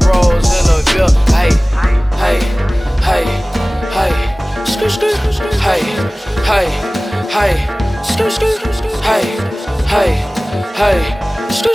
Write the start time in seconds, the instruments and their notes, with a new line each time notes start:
0.01 clav A#3 F4 A4, clean electric guitar A#3 F4 A4 D5
0.13 fm bass G2, clean electric guitar A#3 F4 A4 D5, snare, clap, closed hi-hat, tambourine
0.30 fm bass G2, clav A#3 F4 A4, muted clean electric guitar stroke
0.41 clean electric guitar A#3 F4 A4 D5, open hi-hat
0.59 fm bass C2, clav G2 D3
0.70 fm bass D2, muted clean electric guitar stroke, kick, closed hi-hat
0.87 clav A#3 F4 A4, clean electric guitar A#3 F4 A4 D5
0.98 fm bass G2, muted clean electric guitar stroke, kick, open hi-hat
1.16 clav G2 D3, muted clean electric guitar stroke
1.26 clav G2 D3, muted clean electric guitar stroke, snare, clap, closed hi-hat, tambourine
1.43 fm bass G2, clav A#3 F4 A4, clean electric guitar A#3 F4 A4 D5
1.55 clav F4 A4, muted clean electric guitar stroke, open hi-hat
1.72 fm bass G#1, muted clean electric guitar stroke
1.83 fm bass G1, clean electric guitar A#3 F4 A4 D5, clav A#3 F4 A4, kick, closed hi-hat
2.01 muted clean electric guitar stroke
2.11 fm bass G1, clav G2 D3, muted clean electric guitar stroke, open hi-hat
2.29 clav A#3 F4 A4, clean electric guitar A#3 F4 A4 E5
2.40 fm bass G2, clean electric guitar A#3 F4 A4 D5, snare, clap, closed hi-hat, tambourine
2.57 fm bass G2, clav A#3 F4 A4
2.69 clean electric guitar A#3 F4 A4 D5, kick, open hi-hat
2.85 fm bass C2, clav G2 D3, muted clean electric guitar stroke
2.98 fm bass D2, kick, closed hi-hat
3.14 clav A#3 F4 A4, muted clean electric guitar stroke
3.25 fm bass G2, horn section F3 D4 A#4, clean electric guitar A#3 F4 A4 D5, open hi-hat
3.42 clav G2 D3, muted clean electric guitar stroke
3.53 fm bass F2, clav G2 D3, horn section F3 D4 A#4, muted clean electric guitar stroke, snare, clap, closed hi-hat, tambourine
3.72 fm bass D2
3.82 clav A#3 F4 A4, clean electric guitar A#3 F4 A4 D5, open hi-hat
3.99 fm bass C2, clav F4 A4
4.10 fm bass G1, clean electric guitar A#3 F4 A4 D5, clav A#3 F4 A4, kick, closed hi-hat
4.27 muted clean electric guitar stroke
4.38 fm bass G1, clav G2 D3, muted clean electric guitar stroke, open hi-hat
4.56 clav A#3 F4 A4, clean electric guitar A#3 F4 A4 D5
4.67 fm bass G2, clean electric guitar A#3 F4 A4 D5, snare, clap, closed hi-hat, tambourine
4.83 fm bass G2, clav A#3 F4 A4, muted clean electric guitar stroke
4.95 clean electric guitar A#3 F4 A4 D5, open hi-hat
5.12 fm bass C2, clav G2 D3
5.23 fm bass D2, muted clean electric guitar stroke, kick, closed hi-hat
5.40 clav A#3 F4 A4, clean electric guitar A#3 F4 A4 D5
5.52 fm bass G2, muted clean electric guitar stroke, kick, open hi-hat
5.69 clav G2 D3, muted clean electric guitar stroke
5.80 clav G2 D3, muted clean electric guitar stroke, snare, clap, closed hi-hat, tambourine
5.97 fm bass G2, clav A#3 F4 A4, clean electric guitar A#3 F4 A4 D5
6.08 clav F4 A4, muted clean electric guitar stroke, open hi-hat
6.25 fm bass G#1, muted clean electric guitar stroke
6.37 fm bass G1, clav A#3 F4 A4, clean electric guitar A#3 F4 A4 D5, kick, closed hi-hat
6.53 muted clean electric guitar stroke
6.66 fm bass G1, clav G2 D3, muted clean electric guitar stroke, open hi-hat
6.82 clav A#3 F4 A4, clean electric guitar A#3 F4 A4 E5
6.94 fm bass G2, clean electric guitar A#3 F4 A4 D5, snare, clap, closed hi-hat, tambourine
7.11 fm bass G2, clav A#3 F4 A4, muted clean electric guitar stroke
7.23 clean electric guitar A#3 F4 A4 D5, open hi-hat
7.39 fm bass C2, clav G2 D3, muted clean electric guitar stroke
7.52 fm bass D2, kick, closed hi-hat
7.68 clav A#3 F4 A4, muted clean electric guitar stroke
7.80 fm bass G2, clean electric guitar A#3 F4 A4 D5, kick, open hi-hat
7.97 clav G2 D3, muted clean electric guitar stroke
8.08 fm bass F2, clav G2 D3, muted clean electric guitar stroke, snare, clap, closed hi-hat, tambourine
8.25 clav A#3 F4 A4, clean electric guitar A#3 F4 A4 D5
8.37 fm bass G#1, clav F4 A4, muted clean electric guitar stroke, open hi-hat
8.53 muted clean electric guitar stroke
8.64 fm bass G1, clav A#3 F4 A4, clean electric guitar A#3 F4 A4 D5, kick, closed hi-hat
8.82 muted clean electric guitar stroke
8.93 fm bass G1, clav G2 D3, muted clean electric guitar stroke, open hi-hat
9.10 clav A#3 F4 A4, clean electric guitar A#3 F4 A4 D5
9.22 fm bass G2, clean electric guitar A#3 F4 A4 D5, snare, clap, closed hi-hat, tambourine
9.38 fm bass G2, clav A#3 F4 A4, muted clean electric guitar stroke
9.51 clean electric guitar A#3 F4 A4 D5, open hi-hat
9.67 fm bass C2, clav G2 D3, muted clean electric guitar stroke
9.79 fm bass D2, muted clean electric guitar stroke, kick, closed hi-hat
9.95 clav A#3 F4 A4, clean electric guitar A#3 F4 A4 D5
10.07 fm bass G2, muted clean electric guitar stroke, kick, open hi-hat
10.24 clav G2 D3, muted clean electric guitar stroke
10.35 clav G2 D3, muted clean electric guitar stroke, snare, clap, closed hi-hat, tambourine
10.52 fm bass G2, clean electric guitar A#3 F4 A4 D5
10.63 clav A#3 F4 A4, muted clean electric guitar stroke, open hi-hat
10.81 fm bass G#1, clav F4 A4, muted clean electric guitar stroke
10.92 fm bass G1, clav A#3 F4 A4, clean electric guitar A#3 F4 A4 D5, kick, closed hi-hat
11.10 muted clean electric guitar stroke
11.21 fm bass G1, clav G2 D3, muted clean electric guitar stroke, open hi-hat
11.38 clav A#3 F4 A4, clean electric guitar A#3 F4 A4 E5
11.49 fm bass G2, clean electric guitar A#3 F4 A4 D5, snare, clap, closed hi-hat, tambourine